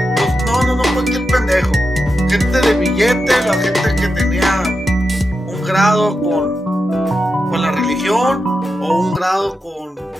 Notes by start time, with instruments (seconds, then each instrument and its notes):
Already playing: 808-style bass B1, synth pluck B2 F#3 B3 D4, analog synth pad F#3 D4 B4, soft synth lead F#5, synth bell A#6
0.17 synth pluck D3, synth bell B6, snare, clap, closed hi-hat
0.28 808-style bass B1
0.39 synth pluck F#3, closed hi-hat
0.47 808-style bass F#2, closed hi-hat
0.54 closed hi-hat
0.61 808-style bass B1, synth pluck B3, synth bell B6, closed hi-hat
0.84 synth pluck D4, snare, clap, closed hi-hat
1.07 synth pluck B3, synth bell D7, closed hi-hat
1.29 808-style bass B1, synth pluck F#3, synth bell B6, closed hi-hat
1.52 closed hi-hat
1.63 808-style bass B1
1.74 808-style bass B1, synth pluck B2, analog synth pad F#3 D4, synth bell A#6, closed hi-hat
1.96 synth pluck D3, synth bell B6, closed hi-hat
2.07 808-style bass B1
2.18 synth pluck F#3, closed hi-hat
2.30 closed hi-hat
2.40 808-style bass B1, synth pluck B3, soft synth lead D5, synth bell B6, closed hi-hat
2.63 synth pluck D4, snare, clap, closed hi-hat
2.85 synth pluck B3, synth bell D7, closed hi-hat
3.08 synth pluck F#3, synth bell C#7, closed hi-hat
3.30 soft synth lead E5, snare, clap, closed hi-hat
3.36 closed hi-hat
3.42 closed hi-hat
3.47 closed hi-hat
3.52 synth pluck B2, analog synth pad D5, soft synth lead D5, synth bell A#6, closed hi-hat
3.64 snare
3.75 synth pluck D3, synth bell B6, snare, clap, closed hi-hat
3.86 808-style bass B1
3.98 synth pluck F#3, closed hi-hat
4.20 808-style bass B1, synth pluck B3, synth bell B6, closed hi-hat
4.42 synth pluck D4, snare, clap, closed hi-hat
4.65 synth pluck B3, synth bell D7, closed hi-hat
4.87 808-style bass B1, synth pluck F#3, synth bell B6, closed hi-hat
5.10 closed hi-hat, open hi-hat
5.21 808-style bass B1, closed hi-hat
5.32 synth pluck B2, analog synth pad F#3 D4 B4, synth bell A#5
5.54 synth pluck D3, synth bell B5
5.77 synth pluck F#3
5.99 synth pluck B3, soft synth lead D5, synth bell B5
6.22 synth pluck D4
6.44 synth pluck B3, synth bell D6
6.66 synth pluck F#3, synth bell C#6
6.89 soft synth lead E5
7.11 synth pluck B2, analog synth pad C#5, soft synth lead F#5, synth bell A#5
7.33 synth pluck D3, synth bell B5
7.56 synth pluck F#3
7.78 synth pluck B3, synth bell B5
8.00 synth pluck D4
8.23 synth pluck B3, synth bell D6
8.45 synth pluck F#3, synth bell B5
8.90 synth pluck B2, analog synth pad B4, synth bell A#5
9.12 synth pluck D3, synth bell B5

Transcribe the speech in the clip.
Los, no, no, no, cualquier pendejo. Gente de billete, la gente que tenía un grado con, con la religión o un grado con